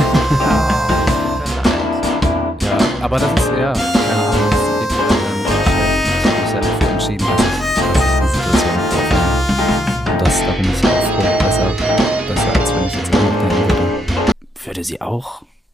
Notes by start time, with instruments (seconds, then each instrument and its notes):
Already playing: upright bass C2, clean electric guitar F3 A3 D#4 G4, harmonica C5
0.13 harmonica C5, snare
0.32 upright bass C2
0.40 clean electric guitar F3 A3 D#4 G4
0.50 upright bass C2, mid tom
0.70 mid tom
0.89 upright bass B1, clean electric guitar F3 A3 D#4 G4, floor tom
1.07 upright bass C2, clean electric guitar C3 A#3 D4 E4, kick, closed hi-hat
1.45 upright bass C2, snare, closed hi-hat
1.64 upright bass E2, clean electric guitar C3 A#3 D4 E4, snare, closed hi-hat
1.84 clean electric guitar C3 A#3 D4 E4
2.03 upright bass E2, clean electric guitar C3 A#3 D4 E4, snare, closed hi-hat
2.22 upright bass E2, clean electric guitar C3 A#3 D4 E4, kick, closed hi-hat
2.60 upright bass E2, snare, closed hi-hat
2.71 clean electric guitar C3 A#3 D4 E4
2.79 upright bass C2, snare, closed hi-hat
3.17 upright bass A1, clean electric guitar C3 A#3 D4 E4, snare, closed hi-hat
3.37 upright bass A#1, clean electric guitar A#3 D4 G#4 C5, kick, closed hi-hat
3.74 upright bass F2, harmonica F5, snare, closed hi-hat
3.94 upright bass G#2, clean electric guitar A#3 D4 G#4 C5, snare, closed hi-hat
4.14 clean electric guitar A#3 D4 G#4 C5
4.32 upright bass G#2, clean electric guitar A#3 D4 G#4 C5, snare, closed hi-hat
4.37 harmonica C5
4.52 upright bass F2, clean electric guitar A#3 D4 G#4 C5, kick, snare, closed hi-hat
4.89 upright bass F2, snare, closed hi-hat
4.99 clean electric guitar A#3 D4 G#4 C5
5.09 upright bass F2, snare, closed hi-hat
5.14 harmonica A#4
5.45 upright bass G1, clean electric guitar A#3 D4 G#4 C5, snare, closed hi-hat
5.50 harmonica D#4
5.65 upright bass F1, clean electric guitar F3 A3 D#4 G4, kick, closed hi-hat
6.05 upright bass F1, snare, closed hi-hat
6.24 upright bass A1, clean electric guitar F3 A3 D#4 G4, snare, closed hi-hat
6.43 clean electric guitar F3 A3 D#4 G4
6.61 upright bass A1, clean electric guitar F3 A3 D#4 G4, snare, closed hi-hat
6.80 upright bass A1, clean electric guitar F3 A3 D#4 G4, kick, snare, closed hi-hat
7.19 upright bass A1, harmonica C6, snare, closed hi-hat
7.28 clean electric guitar F3 A3 D#4 G4
7.38 upright bass F1, snare, closed hi-hat
7.42 harmonica G#5
7.62 harmonica D#5
7.76 upright bass F1, clean electric guitar F3 A3 D#4 G4, snare, closed hi-hat
7.81 harmonica C5
7.94 upright bass C2, clean electric guitar F3 A3 D#4 G4, kick, snare, closed hi-hat
8.00 harmonica D#5
8.20 harmonica C5
8.33 upright bass C2, snare, closed hi-hat
8.39 harmonica F4
8.52 upright bass D#2, clean electric guitar F3 A3 D#4 G4, snare, closed hi-hat
8.58 harmonica D#4
8.73 clean electric guitar F3 A3 D#4 G4, harmonica F4
8.90 upright bass D#2, clean electric guitar F3 A3 D#4 G4, snare, closed hi-hat
8.96 harmonica D#4
9.11 upright bass C2, clean electric guitar F3 A3 D#4 G4, harmonica F4, kick, snare
9.49 upright bass C2, high tom
9.58 clean electric guitar F3 A3 D#4 G4
9.68 upright bass C2, mid tom
9.87 mid tom
10.06 upright bass C2, clean electric guitar F3 A3 D#4 G4, floor tom
10.25 upright bass F1, clean electric guitar F3 A3 D#4 G4, kick, crash
10.63 upright bass F1, snare, ride
10.82 upright bass A1, clean electric guitar F3 A3 D#4 G4, snare, ride
10.87 electric slide guitar D#5
11.03 clean electric guitar F3 A3 D#4 G4, electric slide guitar G#4
11.20 upright bass A1, clean electric guitar F3 A3 D#4 G4, electric slide guitar D#5, snare, ride
11.40 upright bass A1, clean electric guitar F3 A3 D#4 G4, electric slide guitar D#5, kick, snare, ride
11.63 electric slide guitar G#4
11.78 upright bass A1, electric slide guitar D#5, snare, ride
11.89 clean electric guitar F3 A3 D#4 G4
11.98 upright bass F1, electric slide guitar D#5, snare, ride
12.19 electric slide guitar G#4
12.36 upright bass A1, clean electric guitar F3 A3 D#4 G4, electric slide guitar F5, snare, ride
12.54 upright bass A#1, clean electric guitar A#3 D4 G#4 C5, kick, ride
12.60 electric slide guitar F5
12.93 upright bass F2, snare, ride
13.12 upright bass G#2, clean electric guitar A#3 D4 G#4 C5, snare, ride
13.31 clean electric guitar A#3 D4 G#4 C5
13.49 upright bass G#2, clean electric guitar A#3 D4 G#4 C5, snare, ride
13.68 upright bass F2, clean electric guitar A#3 D4 G#4 C5, kick, snare, ride
14.08 upright bass F2, snare, ride
14.17 clean electric guitar A#3 D4 G#4 C5
14.27 upright bass F2, snare, ride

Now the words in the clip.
Oh, das tut mir leid. ja, aber das ist, ja, keine Ahnung, ich gebe mir dann damit nicht schlecht. Ich habe mich ja dafür entschieden, dass ich, dass ich die Situation in Kauf nehme. Und das, da bin ich ja auch froh. Besser, besser, als wenn ich jetzt immer noch denken würde, würde sie auch?